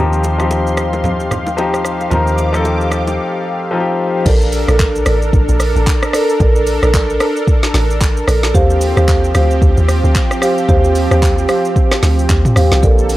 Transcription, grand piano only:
0.00 0.30 F3 medium
0.00 0.30 C4 medium
0.00 0.31 D#4 medium
0.00 0.31 G4 medium
0.38 1.24 F3 medium
0.38 1.24 C4 medium
0.38 1.25 D#4 medium
0.38 1.25 G4 medium
1.57 2.02 F3 medium
1.57 2.03 C4 medium
1.57 2.03 D#4 medium
1.57 2.03 G4 medium
2.10 2.44 F3 medium
2.10 2.45 C4 medium
2.10 2.45 D#4 medium
2.10 2.45 A#4 medium
2.53 3.38 F3 medium
2.53 3.39 C4 medium
2.53 3.39 D#4 medium
2.53 3.40 A4 medium
3.71 4.16 F3 medium
3.71 4.17 C4 medium
3.71 4.17 D#4 medium
3.71 3.81 F4 medium
3.80 4.21 G4 medium

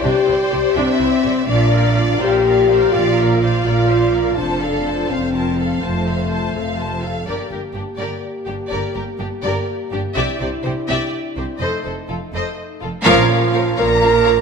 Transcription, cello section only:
0.05 0.13 C3 medium
0.28 0.36 C3 soft
0.53 0.61 C3 soft
0.77 0.85 C3 medium
1.01 1.09 C3 soft
1.25 1.33 C3 medium
1.49 2.12 A#2 medium
2.22 2.85 A#2 medium
2.94 3.57 A#2 medium
3.66 4.29 A#2 medium
4.39 5.02 F2 medium
5.11 5.74 F2 soft
5.82 6.46 F2 soft
6.55 7.18 F2 soft
7.27 7.35 G2 soft
7.51 7.59 G2 soft
7.74 7.82 G2 soft
7.98 8.06 G2 soft
8.47 8.55 G2 soft
8.71 8.79 G2 soft
8.95 9.03 G2 soft
9.19 9.27 G2 soft
9.43 9.51 G2 soft
9.91 9.99 G2 soft
10.16 10.24 C3 medium
10.41 10.49 C3 soft
10.64 10.72 C3 soft
10.88 10.96 C3 medium
11.37 11.45 C3 soft
11.60 11.68 F2 soft
11.85 11.93 F2 soft
12.08 12.16 F2 soft
12.33 12.41 F2 soft
12.82 12.90 F2 soft
13.06 13.67 A#2 loud
13.78 14.42 A#2 medium

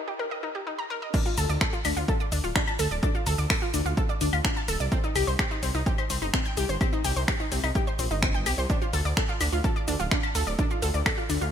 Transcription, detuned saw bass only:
1.38 1.45 D2 medium
1.49 1.57 D2 medium
1.85 1.93 D2 medium
1.97 2.04 D2 medium
2.32 2.40 D2 loud
2.44 2.52 D1 medium
2.79 2.87 D2 medium
2.91 2.99 D1 medium
3.26 3.34 D2 loud
3.38 3.46 D2 medium
3.74 3.82 D2 loud
3.86 3.93 D2 medium
4.21 4.29 D2 loud
4.33 4.41 D2 medium
4.68 4.76 D1 loud
4.80 4.88 C2 medium
5.16 5.23 C2 loud
5.27 5.35 C2 medium
5.63 5.71 C2 medium
5.75 5.82 C2 medium
6.10 6.18 C2 medium
6.22 6.30 G1 medium
6.57 6.65 C2 loud
6.69 6.77 G1 medium
7.04 7.12 C2 loud
7.16 7.24 C2 medium
7.52 7.60 C2 medium
7.64 7.71 C2 medium
7.99 8.07 A#1 loud
8.11 8.48 G1 medium
8.46 8.54 C2 medium
8.58 8.66 C2 medium
8.93 9.01 D2 medium
9.05 9.13 D2 medium
9.40 9.49 D2 medium
9.52 9.60 D2 medium
9.88 9.96 D2 loud
10.00 10.08 D1 medium
10.35 10.43 D2 loud
10.47 10.55 D1 medium
10.82 10.90 D2 medium
10.94 11.02 D2 medium
11.30 11.38 D2 medium
11.41 11.49 D2 medium

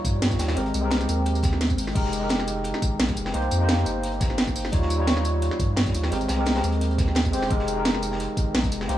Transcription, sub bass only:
0.05 0.20 G2 medium
0.22 0.38 G2 loud
0.39 0.55 D#2 loud
0.57 0.72 G#1 loud
0.74 1.07 C2 loud
1.09 1.78 D#2 loud
1.78 1.94 G#1 loud
1.95 2.72 F1 loud
2.82 2.98 G#1 medium
3.00 3.15 A#1 loud
3.17 3.33 F1 medium
3.34 3.50 C2 medium
3.52 3.85 F2 loud
3.86 4.55 G1 loud
4.56 4.71 G1 medium
4.73 5.50 D#2 loud
5.59 5.75 G2 loud
5.77 5.93 G2 loud
5.94 6.10 D#2 medium
6.12 6.27 G#1 loud
6.29 6.62 C2 loud
6.64 7.34 D#2 loud
7.33 7.49 D#1 loud
7.51 8.27 F1 medium
8.37 8.53 G#1 medium
8.54 8.70 A#1 loud
8.72 8.87 F1 medium
8.89 8.97 C2 loud

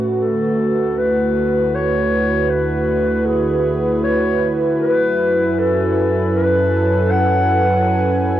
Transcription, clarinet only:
0.21 0.99 A4 medium
0.98 1.77 B4 medium
1.75 2.51 C#5 medium
2.50 3.27 B4 medium
3.26 4.06 G#4 medium
4.04 4.54 C#5 medium
4.79 5.60 B4 medium
5.59 6.35 A4 medium
6.36 7.13 B4 medium
7.11 8.40 F#5 medium

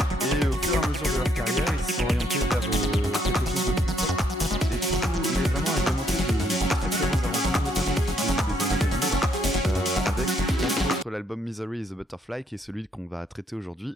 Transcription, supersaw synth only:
4.61 4.67 E4 loud
4.72 4.78 F#3 medium
4.82 4.88 F#3 medium
4.93 4.99 F#3 medium
5.03 5.09 G#4 medium
5.14 5.20 F#3 medium
5.24 5.30 E4 medium
5.35 5.41 F#3 medium
5.45 5.51 F#4 medium
5.56 5.62 F#3 medium
5.66 5.72 F#4 loud
5.77 5.83 F#3 medium
5.87 5.93 F#3 medium
5.98 6.04 E4 medium
6.08 6.14 F#3 medium
6.19 6.25 F#3 medium
6.29 6.35 F#4 loud
6.40 6.46 F#3 medium
6.50 6.56 F#3 medium
6.61 6.67 F#3 medium
6.71 6.77 A4 medium
6.82 6.88 F#3 medium
6.92 6.98 F#4 medium
7.03 7.09 F#3 medium
7.13 7.19 G#4 medium
7.23 7.30 F#3 medium
7.34 7.40 G#4 medium
7.44 7.51 F#3 medium
7.55 7.61 F#3 medium
7.65 7.72 F#4 medium
7.76 7.82 F#3 medium
7.86 7.93 F#3 medium
7.97 8.03 G#4 loud
8.07 8.14 C#4 medium
8.18 8.24 C#4 medium
8.28 8.35 C#4 medium
8.39 8.45 B4 medium
8.49 8.56 C#4 medium
8.60 8.66 G#4 medium
8.70 8.76 C#4 medium
8.81 8.87 A4 medium
8.91 8.97 C#4 medium
9.02 9.08 A4 loud
9.12 9.18 C#4 medium
9.23 9.29 C#4 medium
9.33 9.39 G#4 medium
9.44 9.50 C#4 medium
9.54 9.60 C#4 medium
9.65 9.71 F#4 loud
9.75 9.81 F#3 medium
9.86 9.92 F#3 medium
9.96 10.02 F#3 medium
10.07 10.13 A4 medium
10.17 10.23 F#3 medium
10.28 10.34 F#4 medium
10.38 10.44 F#3 medium
10.49 10.55 E4 medium
10.59 10.65 F#3 medium
10.70 10.76 C#4 loud
10.80 10.86 F#3 medium
10.91 10.97 F#3 medium

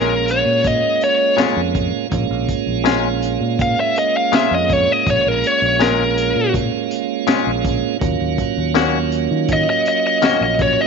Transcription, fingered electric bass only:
0.00 0.42 A#1 medium
0.46 0.80 A#2 medium
1.38 muted fingered electric bass stroke soft
1.56 1.91 F2 medium
2.12 2.29 A#1 loud
2.30 2.47 A#1 medium
2.67 3.37 A#1 medium
3.41 3.75 A#2 medium
4.33 muted fingered electric bass stroke soft
4.51 4.85 F2 medium
5.07 5.24 A#1 medium
5.25 5.42 A#1 medium
5.62 6.32 A#1 medium
6.36 6.70 A#2 medium
7.28 muted fingered electric bass stroke soft
7.47 7.81 A#1 medium
8.01 8.19 D#2 medium
8.21 8.37 D#2 medium
8.57 9.27 D#2 medium
9.31 9.65 D#3 medium
10.23 muted fingered electric bass stroke soft
10.41 10.75 A#1 medium

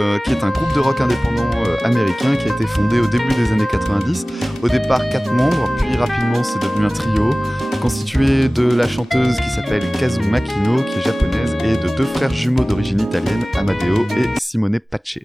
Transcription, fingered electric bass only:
0.27 0.38 D#2 medium
0.55 0.66 A#1 loud
0.70 0.91 A#2 medium
0.97 1.07 C#2 medium
1.10 1.52 C#2 medium
1.52 1.74 A#1 medium
2.34 2.56 A#1 medium
2.63 3.16 G#1 medium
3.31 3.64 A#2 medium
3.73 4.16 F2 medium
4.29 muted fingered electric bass stroke soft
4.41 4.53 G#1 medium
4.69 4.91 G#1 medium
4.96 5.08 G#1 medium
5.11 5.33 G#2 medium
5.39 5.49 C2 medium
5.52 5.95 C2 medium
5.94 6.16 G#1 medium
6.77 6.99 G#1 medium
7.05 7.58 G1 medium
7.74 8.07 G#2 medium
8.15 8.59 D#2 medium
8.71 muted fingered electric bass stroke soft
8.84 8.95 G1 medium
9.12 9.33 G#1 medium
9.39 9.50 C#2 loud
9.53 9.75 C#3 medium
9.82 9.92 F2 medium
9.95 10.37 F2 medium
10.37 10.59 C#2 medium
11.21 11.30 C#2 medium
11.32 11.97 D#2 medium
12.16 12.49 D#3 medium
12.58 13.01 A#1 medium
13.14 muted fingered electric bass stroke soft
13.25 13.37 A#1 medium
13.54 13.75 G#1 medium
13.82 13.93 G#1 medium
13.97 14.18 G#2 medium
14.24 14.34 B1 medium

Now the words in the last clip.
qui est un groupe de rock indépendant américain qui a été fondé au début des années 90 au départ quatre membres, puis rapidement c'est devenu un trio constitué de la chanteuse qui s'appelle Kazu Makino, qui est japonaise, et de deux frères jumeaux d'origine italienne, Amadeo et Simone Pace.